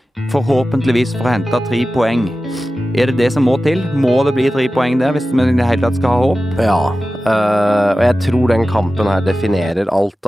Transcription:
0.17 A2
0.49 E3
0.82 E3
1.14 A3
1.47 G#4
1.79 A3
2.11 E3
2.44 C#4
2.77 A2
3.09 E3
3.42 E3
3.75 A3
4.08 G#4
4.40 A3
4.73 E3
5.05 C#4
5.38 F#2
5.71 C#3
6.03 F#3
6.35 A3
6.68 G#4
7.01 A3
7.33 F#3
7.66 C#4
7.98 F#2
8.32 C#3
8.64 F#3
8.97 A3
9.29 G#4
9.62 A3

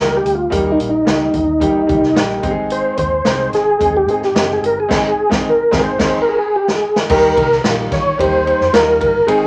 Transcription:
Already playing: C#2 G3 A#3 D#4 G4
0.00 A#4
0.17 G4
0.25 D2, closed hi-hat
0.35 F4
0.50 D#2 G3 A#3 D#4 G4 A#4, kick, closed hi-hat
0.72 D#4
0.80 A#1, closed hi-hat
0.89 D#4
1.05 C#2 G3 A#3 D#4 G4, snare, closed hi-hat
1.33 D#2, kick, closed hi-hat
1.60 G3 A#3 D#4 G4, kick, closed hi-hat
1.87 C#2 G3 A#3 D#4 G4, kick, closed hi-hat
2.01 C2, snare
2.14 A#1 G3 A#3 D#4 G4, snare, closed hi-hat
2.43 G#1 G#3 C4 D#4 G4, kick, closed hi-hat
2.51 G#4
2.70 C5, closed hi-hat
2.97 D#2 C5, kick, closed hi-hat
3.24 C2 G#3 C4 D#4 G#4, snare, closed hi-hat
3.52 G#1 G#4, snare, closed hi-hat
3.79 D#2 G#3 C4 D#4 G#4, kick, closed hi-hat
3.97 G4
4.06 G#2 G#3 C4 D#4 G#4, closed hi-hat
4.11 G#4
4.22 G4, snare
4.34 F#1 G#3 C4 D#4 G4, snare, closed hi-hat
4.53 G#4
4.62 G1 A#4, closed hi-hat
4.80 G#4
4.88 G#1 G#3 C4 D#4 G#4, kick, snare, crash
5.29 G#1 G#3 C4 D#4 G#4, kick, snare
5.49 A#4
5.71 G#1 G#3 C4 D#4 G#4, kick, snare
5.84 C5
5.98 G#1 G#3 C4 D#4 G#4 C5, kick, snare, crash
6.22 A#4
6.29 G#4
6.38 G#4
6.56 G4
6.68 snare
6.75 G#4
6.96 snare
7.09 D#2 D#3 G3 A#3 D#4 G4 A#4, kick, crash
7.37 C2, kick, ride
7.52 snare
7.64 A#1 D#3 G3 A#3 D#4 F4, snare, ride
7.92 D#3 C#5, kick, snare, ride
8.18 D#2 D#3 G3 A#3 D#4 G4 C5, kick, ride
8.44 D#3 G3 A#3 D#4 G4, ride
8.61 F2, snare
8.72 D#2 D#3 G3 A#3 D#4 F4 A#4, snare, ride
9.01 G1, kick, ride
9.27 G#1 D#3 G#3 C4 D#4 G#4, ride

